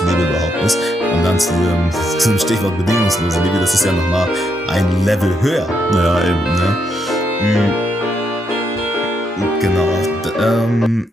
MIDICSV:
0, 0, Header, 1, 3, 480
1, 0, Start_track
1, 0, Tempo, 467654
1, 65, Time_signature, 4, 2, 24, 8
1, 11150, End_track
2, 0, Start_track
2, 0, Title_t, "Saxophone section"
2, 0, Program_c, 0, 65
2, 70, Note_on_c, 0, 65, 73
2, 88, Note_on_c, 0, 72, 113
2, 545, Note_off_c, 0, 65, 0
2, 554, Note_on_c, 0, 61, 78
2, 556, Note_off_c, 0, 72, 0
2, 557, Note_on_c, 0, 65, 70
2, 571, Note_on_c, 0, 70, 102
2, 996, Note_off_c, 0, 61, 0
2, 997, Note_off_c, 0, 65, 0
2, 1037, Note_off_c, 0, 70, 0
2, 1037, Note_on_c, 0, 62, 70
2, 1039, Note_on_c, 0, 65, 72
2, 1053, Note_on_c, 0, 68, 94
2, 1486, Note_off_c, 0, 68, 0
2, 1491, Note_off_c, 0, 62, 0
2, 1503, Note_on_c, 0, 62, 67
2, 1504, Note_on_c, 0, 56, 65
2, 1505, Note_off_c, 0, 65, 0
2, 1517, Note_on_c, 0, 65, 90
2, 1950, Note_off_c, 0, 56, 0
2, 1950, Note_off_c, 0, 62, 0
2, 1990, Note_off_c, 0, 65, 0
2, 1991, Note_on_c, 0, 63, 66
2, 1993, Note_on_c, 0, 67, 64
2, 1998, Note_on_c, 0, 70, 94
2, 2711, Note_off_c, 0, 70, 0
2, 2906, Note_off_c, 0, 63, 0
2, 2907, Note_off_c, 0, 67, 0
2, 2946, Note_on_c, 0, 71, 81
2, 2948, Note_on_c, 0, 65, 78
2, 2949, Note_on_c, 0, 74, 104
2, 3212, Note_off_c, 0, 74, 0
2, 3214, Note_on_c, 0, 69, 90
2, 3387, Note_off_c, 0, 71, 0
2, 3399, Note_on_c, 0, 71, 102
2, 3410, Note_off_c, 0, 65, 0
2, 3415, Note_off_c, 0, 69, 0
2, 3422, Note_on_c, 0, 65, 69
2, 3430, Note_on_c, 0, 62, 72
2, 3868, Note_off_c, 0, 65, 0
2, 3873, Note_off_c, 0, 62, 0
2, 3884, Note_on_c, 0, 72, 94
2, 3891, Note_off_c, 0, 71, 0
2, 3911, Note_on_c, 0, 63, 72
2, 3911, Note_on_c, 0, 67, 76
2, 4370, Note_on_c, 0, 70, 98
2, 4373, Note_off_c, 0, 72, 0
2, 4384, Note_off_c, 0, 63, 0
2, 4385, Note_off_c, 0, 67, 0
2, 4396, Note_on_c, 0, 63, 68
2, 4398, Note_on_c, 0, 67, 69
2, 4854, Note_on_c, 0, 68, 82
2, 4856, Note_off_c, 0, 70, 0
2, 4866, Note_off_c, 0, 63, 0
2, 4878, Note_on_c, 0, 63, 56
2, 4881, Note_on_c, 0, 60, 59
2, 5308, Note_off_c, 0, 67, 0
2, 5338, Note_off_c, 0, 68, 0
2, 5653, Note_on_c, 0, 67, 76
2, 5789, Note_off_c, 0, 63, 0
2, 5790, Note_off_c, 0, 60, 0
2, 5822, Note_off_c, 0, 67, 0
2, 5835, Note_on_c, 0, 63, 70
2, 5836, Note_on_c, 0, 60, 63
2, 5854, Note_on_c, 0, 69, 88
2, 6307, Note_off_c, 0, 69, 0
2, 6319, Note_on_c, 0, 69, 100
2, 6573, Note_off_c, 0, 63, 0
2, 6577, Note_off_c, 0, 69, 0
2, 6586, Note_on_c, 0, 63, 73
2, 6591, Note_on_c, 0, 69, 82
2, 6596, Note_on_c, 0, 72, 108
2, 6747, Note_off_c, 0, 60, 0
2, 7039, Note_off_c, 0, 72, 0
2, 7075, Note_on_c, 0, 70, 95
2, 7241, Note_off_c, 0, 63, 0
2, 7241, Note_off_c, 0, 69, 0
2, 7253, Note_on_c, 0, 63, 70
2, 7253, Note_on_c, 0, 69, 81
2, 7257, Note_on_c, 0, 72, 109
2, 7265, Note_off_c, 0, 70, 0
2, 7703, Note_off_c, 0, 63, 0
2, 7703, Note_off_c, 0, 69, 0
2, 7733, Note_on_c, 0, 65, 75
2, 7738, Note_on_c, 0, 62, 79
2, 7739, Note_off_c, 0, 72, 0
2, 7740, Note_on_c, 0, 70, 105
2, 8207, Note_off_c, 0, 65, 0
2, 8219, Note_on_c, 0, 74, 118
2, 8220, Note_off_c, 0, 70, 0
2, 8220, Note_on_c, 0, 65, 85
2, 8221, Note_on_c, 0, 68, 88
2, 8658, Note_off_c, 0, 62, 0
2, 8686, Note_off_c, 0, 65, 0
2, 8697, Note_on_c, 0, 70, 103
2, 8699, Note_on_c, 0, 62, 73
2, 8699, Note_on_c, 0, 65, 72
2, 8700, Note_off_c, 0, 74, 0
2, 8827, Note_off_c, 0, 70, 0
2, 8977, Note_off_c, 0, 62, 0
2, 8978, Note_off_c, 0, 65, 0
2, 8990, Note_on_c, 0, 62, 78
2, 8991, Note_on_c, 0, 65, 78
2, 8992, Note_on_c, 0, 70, 109
2, 9140, Note_off_c, 0, 68, 0
2, 9436, Note_off_c, 0, 70, 0
2, 9471, Note_on_c, 0, 68, 90
2, 9621, Note_off_c, 0, 62, 0
2, 9622, Note_off_c, 0, 65, 0
2, 9659, Note_on_c, 0, 67, 95
2, 9661, Note_on_c, 0, 58, 69
2, 9663, Note_off_c, 0, 68, 0
2, 9666, Note_on_c, 0, 63, 62
2, 11062, Note_off_c, 0, 58, 0
2, 11064, Note_off_c, 0, 63, 0
2, 11101, Note_off_c, 0, 67, 0
2, 11150, End_track
3, 0, Start_track
3, 0, Title_t, "Upright piano"
3, 0, Program_c, 1, 0
3, 65, Note_on_c, 1, 58, 67
3, 68, Note_on_c, 1, 65, 64
3, 70, Note_on_c, 1, 34, 63
3, 70, Note_on_c, 1, 61, 67
3, 71, Note_on_c, 1, 70, 73
3, 72, Note_on_c, 1, 46, 61
3, 418, Note_off_c, 1, 58, 0
3, 420, Note_off_c, 1, 65, 0
3, 421, Note_off_c, 1, 61, 0
3, 422, Note_off_c, 1, 70, 0
3, 546, Note_on_c, 1, 58, 72
3, 546, Note_on_c, 1, 61, 63
3, 547, Note_on_c, 1, 65, 71
3, 549, Note_on_c, 1, 73, 78
3, 899, Note_off_c, 1, 58, 0
3, 899, Note_off_c, 1, 61, 0
3, 899, Note_off_c, 1, 65, 0
3, 900, Note_off_c, 1, 73, 0
3, 986, Note_off_c, 1, 34, 0
3, 987, Note_off_c, 1, 46, 0
3, 1026, Note_on_c, 1, 34, 70
3, 1028, Note_on_c, 1, 46, 65
3, 1028, Note_on_c, 1, 58, 78
3, 1029, Note_on_c, 1, 65, 65
3, 1030, Note_on_c, 1, 62, 67
3, 1032, Note_on_c, 1, 68, 84
3, 1379, Note_off_c, 1, 58, 0
3, 1380, Note_off_c, 1, 65, 0
3, 1381, Note_off_c, 1, 62, 0
3, 1382, Note_off_c, 1, 68, 0
3, 1503, Note_on_c, 1, 62, 69
3, 1504, Note_on_c, 1, 65, 74
3, 1505, Note_on_c, 1, 58, 75
3, 1510, Note_on_c, 1, 68, 80
3, 1857, Note_off_c, 1, 62, 0
3, 1858, Note_off_c, 1, 58, 0
3, 1858, Note_off_c, 1, 65, 0
3, 1860, Note_off_c, 1, 68, 0
3, 1943, Note_off_c, 1, 34, 0
3, 1945, Note_off_c, 1, 46, 0
3, 1981, Note_on_c, 1, 58, 68
3, 1986, Note_on_c, 1, 51, 61
3, 1986, Note_on_c, 1, 63, 67
3, 1986, Note_on_c, 1, 67, 64
3, 1988, Note_on_c, 1, 39, 59
3, 1992, Note_on_c, 1, 70, 79
3, 2336, Note_off_c, 1, 58, 0
3, 2338, Note_off_c, 1, 63, 0
3, 2339, Note_off_c, 1, 67, 0
3, 2341, Note_off_c, 1, 70, 0
3, 2463, Note_on_c, 1, 58, 72
3, 2464, Note_on_c, 1, 63, 69
3, 2464, Note_on_c, 1, 67, 65
3, 2467, Note_on_c, 1, 72, 74
3, 2817, Note_off_c, 1, 58, 0
3, 2817, Note_off_c, 1, 63, 0
3, 2817, Note_off_c, 1, 67, 0
3, 2818, Note_off_c, 1, 72, 0
3, 2903, Note_off_c, 1, 51, 0
3, 2904, Note_off_c, 1, 39, 0
3, 2940, Note_on_c, 1, 62, 76
3, 2941, Note_on_c, 1, 31, 64
3, 2942, Note_on_c, 1, 43, 61
3, 2942, Note_on_c, 1, 67, 66
3, 2943, Note_on_c, 1, 65, 68
3, 2947, Note_on_c, 1, 71, 80
3, 3295, Note_off_c, 1, 62, 0
3, 3296, Note_off_c, 1, 67, 0
3, 3297, Note_off_c, 1, 65, 0
3, 3298, Note_off_c, 1, 71, 0
3, 3419, Note_on_c, 1, 67, 66
3, 3420, Note_on_c, 1, 62, 70
3, 3420, Note_on_c, 1, 65, 70
3, 3425, Note_on_c, 1, 69, 80
3, 3775, Note_off_c, 1, 62, 0
3, 3775, Note_off_c, 1, 65, 0
3, 3775, Note_off_c, 1, 67, 0
3, 3778, Note_off_c, 1, 69, 0
3, 3861, Note_off_c, 1, 31, 0
3, 3861, Note_off_c, 1, 43, 0
3, 3901, Note_on_c, 1, 63, 61
3, 3903, Note_on_c, 1, 36, 62
3, 3904, Note_on_c, 1, 60, 66
3, 3905, Note_on_c, 1, 72, 72
3, 3906, Note_on_c, 1, 67, 57
3, 3907, Note_on_c, 1, 48, 55
3, 4255, Note_off_c, 1, 63, 0
3, 4257, Note_off_c, 1, 60, 0
3, 4257, Note_off_c, 1, 72, 0
3, 4258, Note_off_c, 1, 67, 0
3, 4375, Note_on_c, 1, 60, 73
3, 4378, Note_on_c, 1, 63, 65
3, 4379, Note_on_c, 1, 67, 69
3, 4383, Note_on_c, 1, 70, 77
3, 4732, Note_off_c, 1, 60, 0
3, 4734, Note_off_c, 1, 63, 0
3, 4734, Note_off_c, 1, 67, 0
3, 4736, Note_off_c, 1, 70, 0
3, 4858, Note_on_c, 1, 60, 68
3, 4859, Note_on_c, 1, 63, 62
3, 4862, Note_on_c, 1, 72, 78
3, 4863, Note_on_c, 1, 79, 66
3, 5214, Note_off_c, 1, 60, 0
3, 5214, Note_off_c, 1, 63, 0
3, 5216, Note_off_c, 1, 72, 0
3, 5216, Note_off_c, 1, 79, 0
3, 5339, Note_on_c, 1, 60, 73
3, 5340, Note_on_c, 1, 63, 66
3, 5343, Note_on_c, 1, 67, 68
3, 5345, Note_on_c, 1, 72, 84
3, 5694, Note_off_c, 1, 60, 0
3, 5695, Note_off_c, 1, 63, 0
3, 5696, Note_off_c, 1, 67, 0
3, 5697, Note_off_c, 1, 72, 0
3, 5781, Note_off_c, 1, 36, 0
3, 5783, Note_off_c, 1, 48, 0
3, 5826, Note_on_c, 1, 41, 60
3, 5827, Note_on_c, 1, 60, 67
3, 5828, Note_on_c, 1, 63, 67
3, 5829, Note_on_c, 1, 29, 60
3, 5831, Note_on_c, 1, 69, 77
3, 5832, Note_on_c, 1, 65, 66
3, 6178, Note_off_c, 1, 60, 0
3, 6179, Note_off_c, 1, 63, 0
3, 6180, Note_off_c, 1, 69, 0
3, 6181, Note_off_c, 1, 65, 0
3, 6301, Note_on_c, 1, 60, 74
3, 6301, Note_on_c, 1, 63, 66
3, 6302, Note_on_c, 1, 65, 70
3, 6306, Note_on_c, 1, 69, 81
3, 6655, Note_off_c, 1, 60, 0
3, 6655, Note_off_c, 1, 63, 0
3, 6655, Note_off_c, 1, 65, 0
3, 6657, Note_off_c, 1, 69, 0
3, 6783, Note_on_c, 1, 60, 74
3, 6785, Note_on_c, 1, 63, 65
3, 6786, Note_on_c, 1, 72, 82
3, 6787, Note_on_c, 1, 65, 69
3, 7136, Note_off_c, 1, 60, 0
3, 7137, Note_off_c, 1, 63, 0
3, 7137, Note_off_c, 1, 72, 0
3, 7138, Note_off_c, 1, 65, 0
3, 7261, Note_on_c, 1, 60, 77
3, 7263, Note_on_c, 1, 63, 70
3, 7269, Note_on_c, 1, 65, 71
3, 7270, Note_on_c, 1, 69, 77
3, 7615, Note_off_c, 1, 60, 0
3, 7616, Note_off_c, 1, 63, 0
3, 7619, Note_off_c, 1, 65, 0
3, 7619, Note_off_c, 1, 69, 0
3, 7702, Note_off_c, 1, 41, 0
3, 7704, Note_off_c, 1, 29, 0
3, 7742, Note_on_c, 1, 34, 63
3, 7743, Note_on_c, 1, 62, 67
3, 7745, Note_on_c, 1, 65, 68
3, 7746, Note_on_c, 1, 58, 70
3, 7748, Note_on_c, 1, 46, 60
3, 7749, Note_on_c, 1, 68, 81
3, 8096, Note_off_c, 1, 62, 0
3, 8097, Note_off_c, 1, 58, 0
3, 8097, Note_off_c, 1, 65, 0
3, 8099, Note_off_c, 1, 68, 0
3, 8219, Note_on_c, 1, 62, 67
3, 8220, Note_on_c, 1, 58, 76
3, 8220, Note_on_c, 1, 65, 67
3, 8220, Note_on_c, 1, 68, 79
3, 8574, Note_off_c, 1, 58, 0
3, 8574, Note_off_c, 1, 62, 0
3, 8574, Note_off_c, 1, 65, 0
3, 8574, Note_off_c, 1, 68, 0
3, 8701, Note_on_c, 1, 58, 79
3, 8706, Note_on_c, 1, 62, 69
3, 8708, Note_on_c, 1, 65, 67
3, 8709, Note_on_c, 1, 68, 82
3, 9055, Note_off_c, 1, 58, 0
3, 9057, Note_off_c, 1, 62, 0
3, 9058, Note_off_c, 1, 65, 0
3, 9059, Note_off_c, 1, 68, 0
3, 9171, Note_on_c, 1, 58, 73
3, 9175, Note_on_c, 1, 62, 72
3, 9176, Note_on_c, 1, 65, 68
3, 9177, Note_on_c, 1, 68, 83
3, 9530, Note_off_c, 1, 58, 0
3, 9532, Note_off_c, 1, 62, 0
3, 9532, Note_off_c, 1, 65, 0
3, 9533, Note_off_c, 1, 68, 0
3, 9620, Note_off_c, 1, 34, 0
3, 9623, Note_off_c, 1, 46, 0
3, 9655, Note_on_c, 1, 58, 68
3, 9656, Note_on_c, 1, 39, 60
3, 9657, Note_on_c, 1, 51, 62
3, 9659, Note_on_c, 1, 63, 60
3, 9660, Note_on_c, 1, 67, 63
3, 9660, Note_on_c, 1, 70, 77
3, 10012, Note_off_c, 1, 58, 0
3, 10014, Note_off_c, 1, 63, 0
3, 10014, Note_off_c, 1, 67, 0
3, 10014, Note_off_c, 1, 70, 0
3, 10126, Note_on_c, 1, 58, 73
3, 10130, Note_on_c, 1, 63, 65
3, 10133, Note_on_c, 1, 67, 64
3, 10135, Note_on_c, 1, 73, 78
3, 10488, Note_off_c, 1, 58, 0
3, 10490, Note_off_c, 1, 63, 0
3, 10491, Note_off_c, 1, 67, 0
3, 10492, Note_off_c, 1, 73, 0
3, 10614, Note_on_c, 1, 58, 89
3, 10617, Note_on_c, 1, 63, 77
3, 10618, Note_on_c, 1, 73, 97
3, 10619, Note_on_c, 1, 67, 77
3, 10972, Note_off_c, 1, 58, 0
3, 10974, Note_off_c, 1, 63, 0
3, 10974, Note_off_c, 1, 67, 0
3, 10974, Note_off_c, 1, 73, 0
3, 11098, Note_on_c, 1, 58, 82
3, 11100, Note_on_c, 1, 67, 76
3, 11101, Note_on_c, 1, 63, 76
3, 11102, Note_on_c, 1, 72, 95
3, 11150, Note_off_c, 1, 39, 0
3, 11150, Note_off_c, 1, 51, 0
3, 11150, Note_off_c, 1, 58, 0
3, 11150, Note_off_c, 1, 63, 0
3, 11150, Note_off_c, 1, 67, 0
3, 11150, Note_off_c, 1, 72, 0
3, 11150, End_track
0, 0, End_of_file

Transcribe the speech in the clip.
Liebe überhaupt ist. Und dann zu dem, zu dem Stichwort bedingungslose Liebe, das ist ja nochmal ein Level höher. Ja, eben. Ne? Mm. Genau. Ähm,